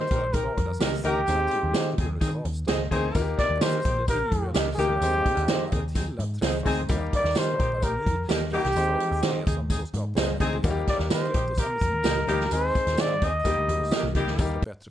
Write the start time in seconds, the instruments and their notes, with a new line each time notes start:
Already playing: trumpet C5
0.11 picked electric bass A#1, saxophone section D#4 G4 A#4, kick, closed hi-hat
0.33 saxophone section D#4 G4 A#4, trumpet A#4, kick, closed hi-hat, tambourine, muted conga
0.57 picked electric bass F2, kick, closed hi-hat, muted conga
0.80 picked electric bass C#2, saxophone section D#4 G4 A#4, clean electric guitar G4 A#4 D#5, snare, closed hi-hat, tambourine, high conga
1.04 picked electric bass D2, grand piano D#4 G4 A#4 D#5, saxophone section D#4 G4 A#4, trumpet G4, closed hi-hat, high conga
1.28 picked electric bass D#2, grand piano G#3 C4 D#4 C5, closed hi-hat, tambourine, muted conga
1.51 closed hi-hat
1.63 picked electric bass D#2
1.74 picked electric bass D#3, clean electric guitar G#4 C5 D#5, snare, closed hi-hat, tambourine, high conga
1.98 picked electric bass D#2, saxophone section C4 D#4 G#4, kick, closed hi-hat, low conga
2.20 picked electric bass D#3, saxophone section C4 D#4 G#4, kick, closed hi-hat, tambourine
2.45 picked electric bass D#2, closed hi-hat, muted conga
2.67 picked electric bass C#2, saxophone section C4 D#4 G#4, clean electric guitar G#4 C5 D#5, snare, closed hi-hat, tambourine, high conga
2.91 picked electric bass D2, saxophone section A#3 D#4 G#4, grand piano C4 D#4 G#4 C5, kick, closed hi-hat, high conga
3.14 picked electric bass D#2, grand piano A#3 D#4 F4 A#4, kick, closed hi-hat, tambourine, muted conga
3.21 grand piano G4
3.39 trumpet D5, kick, snare, closed hi-hat
3.50 picked electric bass D#2
3.61 picked electric bass D#3, clean electric guitar G4 A#4 D#5, trumpet C5, snare, closed hi-hat, tambourine, high conga
3.85 picked electric bass A#1, saxophone section A#3 D#4 G4, kick, closed hi-hat
4.08 saxophone section A#3 D#4 G4, trumpet A#4, kick, closed hi-hat, tambourine, muted conga
4.32 picked electric bass F2, kick, closed hi-hat, muted conga
4.54 picked electric bass C#2, saxophone section A#3 D#4 G4, clean electric guitar G4 A#4 D#5, snare, closed hi-hat, tambourine, high conga
4.74 trumpet G#4
4.78 picked electric bass D2, saxophone section A#3 D#4 G4, grand piano A#3 D#4 G4 A#4, trumpet G4, closed hi-hat, high conga
5.01 picked electric bass D#2, grand piano G#3 C4 D#4 C5, closed hi-hat, tambourine, muted conga
5.26 kick, closed hi-hat
5.37 picked electric bass D#2, closed hi-hat
5.48 picked electric bass D#3, clean electric guitar G#4 C5 D#5, snare, closed hi-hat, tambourine, high conga
5.72 picked electric bass D#2, saxophone section C4 D#4 G#4, kick, closed hi-hat, low conga
5.95 saxophone section C4 D#4 G#4, kick, closed hi-hat, tambourine, muted conga
6.19 picked electric bass G#2, closed hi-hat, muted conga
6.42 picked electric bass C#2, saxophone section C4 D#4 G#4, clean electric guitar G#4 C5 D#5, snare, closed hi-hat, tambourine, high conga
6.54 high conga
6.65 picked electric bass D2, grand piano G#3 C4 D#4 G#4, saxophone section C4 D#4 G#4, kick, closed hi-hat, high conga
6.77 closed hi-hat
6.89 picked electric bass D#2, grand piano G3 A#3 D#4 G4, kick, closed hi-hat, tambourine, muted conga
7.13 trumpet D5, kick, closed hi-hat
7.24 picked electric bass D#2, snare
7.35 picked electric bass D#3, clean electric guitar G4 A#4 D#5, trumpet C5, snare, closed hi-hat, tambourine, high conga
7.59 picked electric bass A#1, saxophone section A#3 D#4 G4, kick, closed hi-hat
7.82 saxophone section A#3 D#4 G4, trumpet A#4, kick, closed hi-hat, tambourine
8.06 picked electric bass F2, kick, closed hi-hat, muted conga
8.28 picked electric bass D#2, saxophone section A#3 D#4 G4, clean electric guitar G4 A#4 D#5, snare, closed hi-hat, tambourine, high conga
8.53 grand piano G3 A#3 D#4 G4, saxophone section A#3 D#4 G4, trumpet G4, open hi-hat, high conga
8.65 picked electric bass C2, snare, closed hi-hat
8.75 picked electric bass D#2, grand piano G#3 C4 D#4 C5, closed hi-hat, tambourine, muted conga
9.00 closed hi-hat
9.11 picked electric bass D#2
9.23 picked electric bass D#3, clean electric guitar G#4 C5 D#5, snare, closed hi-hat, tambourine, high conga
9.46 picked electric bass D#2, saxophone section C4 D#4 G#4, kick, closed hi-hat, low conga
9.70 saxophone section C4 D#4 G#4, kick, closed hi-hat, tambourine, muted conga
9.94 picked electric bass G#2, closed hi-hat, muted conga
10.15 picked electric bass C#2, saxophone section C4 D#4 G#4, clean electric guitar G#4 C5 D#5, snare, closed hi-hat, tambourine, high conga
10.40 picked electric bass D2, grand piano G#3 C4 D#4 G#4, saxophone section C4 D#4 G#4, kick, closed hi-hat, high conga
10.63 picked electric bass D#2, grand piano G3 A#3 D#4 F#4, kick, closed hi-hat, tambourine, muted conga
10.70 grand piano G4
10.87 trumpet D5, kick, snare, closed hi-hat
10.99 picked electric bass D#2, snare
11.10 picked electric bass D#3, clean electric guitar G4 A#4 D#5, trumpet C5, snare, closed hi-hat, tambourine, high conga
11.34 picked electric bass A#1, saxophone section A#3 D#4 G4, kick, closed hi-hat
11.58 saxophone section A#3 D#4 G4, trumpet A#4, kick, closed hi-hat, tambourine
11.81 picked electric bass F2, kick, closed hi-hat, muted conga
11.93 picked electric bass D#2
12.03 picked electric bass C#2, saxophone section A#3 D#4 G4, clean electric guitar G4 A#4 D#5, snare, closed hi-hat, tambourine, high conga
12.27 picked electric bass D2, grand piano G3 A#3 D#4 G4, saxophone section A#3 D#4 G4, closed hi-hat, high conga
12.41 snare
12.51 picked electric bass D#2, grand piano G#3 C4 D#4 G#4, trumpet C5, closed hi-hat, tambourine, muted conga
12.75 kick, closed hi-hat
12.87 picked electric bass D#2, snare, closed hi-hat
12.97 picked electric bass D#3, clean electric guitar G#4 C5 D#5, trumpet D5, snare, closed hi-hat, tambourine, high conga
13.22 picked electric bass D#2, saxophone section C4 D#4 G#4, trumpet D#5, kick, closed hi-hat
13.45 picked electric bass D#2, grand piano G3 A#3 D#4 G4, saxophone section A#3 D#4 G4, kick, closed hi-hat, tambourine, muted conga
13.58 picked electric bass D2
13.68 picked electric bass D#2, closed hi-hat, muted conga
13.80 picked electric bass D2
13.91 saxophone section A#3 D#4 G4, clean electric guitar G4 A#4 D#5, snare, closed hi-hat, tambourine, high conga
14.03 picked electric bass C2
14.15 picked electric bass C#2, grand piano G3 A#3 D#4 G4, saxophone section A#3 D#4 G4, kick, closed hi-hat, high conga
14.27 picked electric bass D2, snare
14.38 picked electric bass D#2, grand piano G3 A#3 D#4 G4, kick, closed hi-hat, tambourine, muted conga